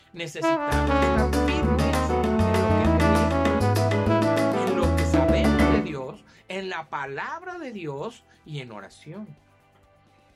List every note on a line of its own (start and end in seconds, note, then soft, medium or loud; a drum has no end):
0.42 0.59 E4 loud
0.57 0.87 D4 medium
0.71 1.14 D2 medium
0.71 0.96 D3 medium
0.71 0.97 D4 medium
0.71 0.97 D5 medium
0.71 high bongo medium
0.71 high conga soft
0.71 high timbale medium
0.71 maracas medium
0.87 1.16 C#4 loud
0.87 high bongo soft
0.87 high conga soft
0.87 high timbale medium
0.87 maracas soft
1.02 1.27 F#3 medium
1.02 1.27 F#4 medium
1.02 1.27 A4 medium
1.02 high bongo medium
1.02 high conga loud
1.02 high timbale medium
1.02 claves medium
1.02 maracas soft
1.16 1.59 D2 medium
1.16 1.25 B3 medium
1.16 high conga soft
1.16 maracas medium
1.32 1.45 D3 medium
1.32 1.47 B3 medium
1.32 1.45 D4 medium
1.32 1.46 D5 medium
1.32 high bongo medium
1.32 high conga soft
1.32 high timbale medium
1.32 maracas medium
1.48 1.73 F#3 medium
1.48 1.66 D4 medium
1.48 1.73 F#4 medium
1.48 1.74 A4 medium
1.48 high bongo soft
1.48 high conga soft
1.48 high timbale medium
1.48 claves medium
1.48 maracas soft
1.62 2.33 D#2 loud
1.62 1.80 B3 medium
1.62 high bongo soft
1.62 low bongo medium
1.62 high conga medium
1.62 maracas soft
1.78 2.04 D#3 medium
1.78 1.93 C#4 medium
1.78 2.04 D#4 medium
1.78 2.04 D#5 medium
1.78 high bongo soft
1.78 high conga soft
1.78 high timbale medium
1.78 maracas medium
1.93 2.08 C4 medium
1.93 high bongo medium
1.93 high conga soft
1.93 high timbale medium
1.93 claves medium
1.93 maracas medium
2.09 2.34 F#3 medium
2.09 2.23 B3 medium
2.09 2.34 F#4 medium
2.09 2.34 A4 medium
2.09 high bongo soft
2.09 high conga soft
2.09 maracas soft
2.24 2.87 A3 medium
2.24 high bongo medium
2.24 high conga loud
2.24 high timbale medium
2.24 maracas soft
2.39 2.67 F#2 medium
2.39 2.64 D#3 medium
2.39 2.64 D#4 medium
2.39 2.65 D#5 medium
2.39 high conga soft
2.39 high timbale medium
2.39 maracas medium
2.54 high bongo medium
2.54 high conga soft
2.54 high timbale medium
2.54 claves medium
2.54 maracas medium
2.69 2.83 F#2 medium
2.69 2.95 D#3 medium
2.69 2.95 D#4 medium
2.69 2.95 D#5 medium
2.69 high bongo soft
2.69 maracas soft
2.84 3.55 E2 medium
2.84 2.99 E4 loud
2.84 high bongo soft
2.84 low bongo medium
2.84 high conga medium
2.84 high timbale medium
2.84 maracas soft
2.99 3.12 E3 medium
2.99 3.28 D4 medium
2.99 3.12 E4 medium
2.99 3.13 E5 medium
2.99 high bongo soft
2.99 high conga medium
2.99 high timbale medium
2.99 claves medium
2.99 maracas medium
3.15 3.41 E3 medium
3.15 3.41 E4 medium
3.15 3.41 E5 medium
3.15 high bongo medium
3.15 high conga soft
3.15 high timbale medium
3.15 maracas medium
3.30 3.59 C#4 medium
3.30 high bongo soft
3.30 high timbale medium
3.30 maracas soft
3.45 3.71 G#3 medium
3.45 3.71 G#4 medium
3.45 3.71 B4 medium
3.45 high bongo medium
3.45 high conga medium
3.45 high timbale medium
3.45 claves medium
3.45 maracas soft
3.60 4.03 G#2 medium
3.60 3.76 B3 medium
3.60 high conga soft
3.60 maracas medium
3.75 3.89 E3 medium
3.75 3.91 B3 medium
3.75 3.89 E4 medium
3.75 3.89 E5 medium
3.75 high bongo medium
3.75 high conga soft
3.75 high timbale medium
3.75 maracas medium
3.91 4.17 G#3 medium
3.91 4.06 D4 medium
3.91 4.17 G#4 medium
3.91 4.17 B4 medium
3.91 high bongo soft
3.91 high conga soft
3.91 high timbale medium
3.91 claves medium
3.91 maracas soft
4.06 4.77 A2 medium
4.06 4.24 E4 loud
4.06 high bongo soft
4.06 low bongo medium
4.06 high conga medium
4.06 low timbale medium
4.06 maracas soft
4.21 4.47 E3 medium
4.21 4.40 D4 medium
4.21 4.47 E4 medium
4.21 4.47 E5 medium
4.21 high bongo soft
4.21 high conga soft
4.21 high timbale medium
4.21 maracas medium
4.37 4.53 C#4 loud
4.37 high bongo medium
4.37 high conga soft
4.37 high timbale medium
4.37 claves medium
4.37 maracas medium
4.52 4.78 G3 medium
4.52 4.67 B3 medium
4.52 4.78 G4 medium
4.52 4.78 A4 medium
4.52 high bongo medium
4.52 high conga soft
4.52 maracas soft
4.67 5.25 C#4 medium
4.67 high bongo medium
4.67 high conga loud
4.67 high timbale medium
4.67 maracas soft
4.82 5.26 E2 medium
4.82 5.08 E3 medium
4.82 5.08 E4 medium
4.82 5.09 E5 medium
4.82 low bongo medium
4.82 high conga soft
4.82 high timbale medium
4.82 maracas medium
4.98 high conga soft
4.98 high timbale medium
4.98 claves medium
4.98 maracas medium
5.13 5.39 E3 medium
5.13 5.39 E4 medium
5.13 5.39 E5 medium
5.13 high conga soft
5.13 high timbale medium
5.13 maracas soft
5.28 5.56 D2 medium
5.28 low bongo medium
5.28 high conga medium
5.28 low timbale medium
5.28 maracas soft
5.44 5.57 D3 medium
5.44 5.57 D4 medium
5.44 5.58 D5 medium
5.44 low bongo medium
5.44 high conga medium
5.44 low timbale medium
5.44 claves medium
5.44 maracas medium
5.59 5.73 D2 medium
5.59 5.74 D3 medium
5.59 5.74 A3 medium
5.59 5.74 B3 medium
5.59 5.74 D4 medium
5.59 5.74 F#4 medium
5.59 5.74 A4 loud
5.59 low bongo medium
5.59 low conga loud
5.59 low timbale loud
5.59 claves medium
5.59 maracas medium